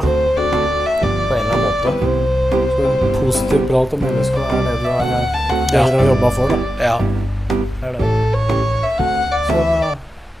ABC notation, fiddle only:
X:1
M:4/4
L:1/8
Q:"Swing" 1/4=121
K:C
V:1 name="Fiddle"
c d2 e d d2 B | c6- c z | c d2 e ^f a f e | d4 z4 |
A ^c2 e ^f d e d |]